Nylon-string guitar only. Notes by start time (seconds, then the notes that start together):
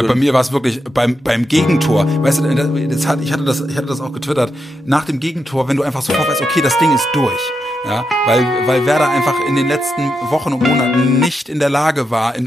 Already playing: C#3 C4 F4 D#5
1.56 D#3 C#4
1.60 G4 F5
6.09 B3 B4 C#5
6.15 F5
10.61 B3 F#4 C#5
10.67 F5